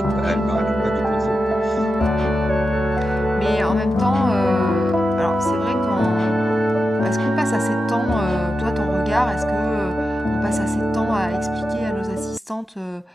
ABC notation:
X:1
M:4/4
L:1/16
Q:1/4=58
K:D
V:1 name="Flute"
a16 | b4 b4 a4 _b4 | a12- a2 z2 |]
V:2 name="Oboe"
e8 f8 | e4 e4 f4 g4 | f12- f2 z2 |]
V:3 name="Clarinet"
z2 B2 A4 d2 c2 B2 A2 | z2 F2 E4 A4 F2 E2 | D12 z4 |]
V:4 name="Grand piano"
C,, A, e A g A e A, D,, A, d A f A d A, | G,, B, B E e B E B, A,, D A d A,, C _B c | D,, D A d f d A D A,, D A d f d A D |]
V:5 name="Bassoon"
G,8 F,8 | B,4 B,2 C2 D4 C4 | D12- D2 z2 |]